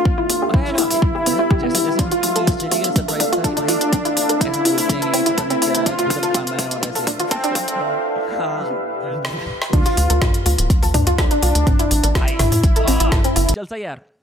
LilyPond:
<<
  \new Staff \with { instrumentName = "Ambient pad" } { \time 4/4 \key d \dorian \tempo 4 = 124 <g' b' e''>1 | <d' a' e'' f''>1 | <a e' b' c''>1 | <d' a' e'' f''>1 |
<e' g' b'>1 | r1 | r1 | }
  \new Staff \with { instrumentName = "Synth pluck" } { \time 4/4 \key d \dorian b16 e'16 r16 g'16 e'16 r16 e'16 r8 g'16 b16 e'16 g'16 b16 e'16 r16 | d'16 f'16 r16 a'16 f'16 r16 f'16 r8 a'16 d'16 f'16 a'16 d'16 f'16 r16 | c'16 e'16 r16 a'16 e'16 r16 e'16 r8 a'16 c'16 e'16 a'16 c'16 e'16 r16 | d'16 f'16 r16 a'16 f'16 r16 f'16 r8 a'16 d'16 f'16 a'16 d'16 f'16 r16 |
r1 | d'16 f'16 r16 a'16 f'16 r16 f'16 r8 a'16 d'16 f'16 a'16 d'16 f'16 r16 | c'16 e'16 r16 a'16 e'16 r16 e'16 r8 a'16 c'16 e'16 a'16 c'16 e'16 r16 | }
  \new Staff \with { instrumentName = "Analog synth lead" } { \time 4/4 \key d \dorian f'4 e'2. | f'4. r4. d'4~ | d'4 e'2. | f'4. r4. c'4 |
r1 | f'4. r4. d'4~ | d'4 e'2. | }
  \new Staff \with { instrumentName = "Analog synth bass" } { \clef bass \time 4/4 \key d \dorian e,16 r16 e,16 e,16 e,16 r16 e,16 e,,16 e,16 e,16 e,16 e,16 r8 e,16 e,,16 | d,16 r16 d,16 d,16 d,16 r16 d,16 d,,16 d,16 d,16 d,16 d,16 d,16 r16 c,16 d,16 | a,,16 r16 a,,16 a,,16 a,,16 r16 a,,16 a,16 a,,16 a,,16 a,,16 a,,16 r8 g,,16 a,,16 | d,16 r16 d,16 d,16 d,16 r16 d,16 d,,16 d,16 d,16 d,16 d,16 d,16 r16 c,16 d,16 |
r1 | d,16 r16 d,16 d,16 r8 d,16 d,,16 d,16 d,16 d,16 d,16 r8 c,16 d,16 | a,,16 r16 a,,16 a,,16 r8 a,,16 a,16 a,,16 a,,16 a,,16 a,,16 r8 g,,16 a,,16 | }
  \new DrumStaff \with { instrumentName = "Drums" } \drummode { \time 4/4 bd8 hho8 bd8 hho16 hho16 bd8 hho8 bd8 hho8 | <hh bd>16 hh16 hho16 hh16 <hh bd toml>16 hh16 hho16 hh16 <hh bd>16 hho16 <hho toml>16 hh16 <hh bd>16 hh16 hho16 hh16 | <hh bd toml>16 hh16 hho16 hh16 <hh bd>16 hh16 <hho toml>16 hho16 <hh bd>16 hh16 hho16 hh16 <hh bd toml>16 hh16 hho16 hh16 | <hh bd>16 hh16 <hho bd toml>16 hh16 <hh bd>16 hh16 <hho bd>16 hh16 <hh bd toml>16 hho16 <hho bd>16 hh16 <hh bd>16 hh16 <hho bd toml>16 hh16 |
r4 r4 r4 sn8. sn16 | <hh bd>16 hh16 hho16 hh16 <hh bd sn toml>16 hh16 hho16 hh16 <hh bd>16 hho16 <hho toml>16 hh16 <hh bd sn>16 hh16 hho16 hh16 | <hh bd toml>16 hh16 hho16 hh16 <hh bd sn>16 hh16 <hho sn toml>16 hho16 <hh bd>16 hh16 hho16 hh16 <hh bd sn toml>16 hh16 hho16 hh16 | }
>>